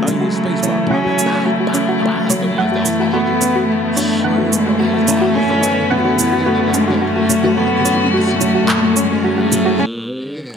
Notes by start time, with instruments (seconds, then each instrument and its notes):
Already playing: string quartet C#3 E3 F#3 A3 E4, felt piano E3 F#3 A3 C#4
0.07 felt piano F#3, cello G#3, synth arpeggio sound C#4, shaker
0.21 synth arpeggio sound F#4
0.36 cello A3
0.63 felt piano E3, synth arpeggio sound C#5, shaker
0.90 felt piano F#3, cello C#4, synth arpeggio sound F#5
1.04 synth arpeggio sound F#4
1.18 felt piano A3, shaker
1.32 synth arpeggio sound F#4
1.46 cello A3, synth arpeggio sound F#4
1.60 synth arpeggio sound F#4
1.74 felt piano C#4, synth arpeggio sound C#4, shaker
1.89 synth arpeggio sound F#4
2.02 felt piano A3
2.30 felt piano F#3, cello F#3, synth arpeggio sound C#5, shaker
2.57 string quartet F#2 D3 B3, cello A3, synth arpeggio sound F#5
2.72 synth arpeggio sound F#4
2.85 felt piano E3, shaker
3.00 synth arpeggio sound F#4
3.13 felt piano A3, cello B3, synth arpeggio sound F#4
3.27 synth arpeggio sound F#4
3.41 felt piano B3, synth arpeggio sound C#4, shaker
3.56 synth arpeggio sound F#4
3.69 cello A3
3.97 felt piano D4, synth arpeggio sound C#5, shaker
4.24 felt piano B3, synth arpeggio sound F#5
4.38 synth arpeggio sound F#4
4.52 cello G#3, felt piano A3, shaker
4.66 synth arpeggio sound F#4
4.80 cello A3, string quartet C#4, synth arpeggio sound F#4
4.93 synth arpeggio sound F#4
5.08 felt piano E3, synth arpeggio sound C#4, shaker
5.21 synth arpeggio sound F#4
5.35 felt piano A3, cello C#4
5.62 felt piano B3, synth arpeggio sound C#5, shaker
5.90 cello B3, synth arpeggio sound F#5
6.05 synth arpeggio sound F#4
6.18 felt piano E3, shaker
6.32 synth arpeggio sound F#4
6.46 felt piano A3, synth arpeggio sound F#4
6.60 synth arpeggio sound F#4
6.73 cello G#3, synth arpeggio sound C#4, felt piano D4, shaker
6.87 synth arpeggio sound F#4
7.01 string quartet F#3 F#4, cello A3, synth arpeggio sound F#4
7.16 synth arpeggio sound F#4
7.29 felt piano F#3, synth arpeggio sound C#4, shaker
7.44 synth arpeggio sound F#4
7.57 felt piano A3, cello B3
7.85 felt piano C#4, synth arpeggio sound C#5, shaker
8.13 cello A3, synth arpeggio sound F#4
8.27 synth arpeggio sound F#4
8.40 felt piano F#3, synth arpeggio sound C#4, shaker
8.55 synth arpeggio sound F#4
8.68 felt piano A3, clap
8.96 cello G#3, felt piano C#4, synth arpeggio sound C#5, shaker
9.24 cello A3, synth arpeggio sound F#4, string quartet G#4
9.38 synth arpeggio sound F#4
9.52 felt piano F#3, synth arpeggio sound C#4, shaker
9.65 synth arpeggio sound F#4
9.80 felt piano A3, cello C#4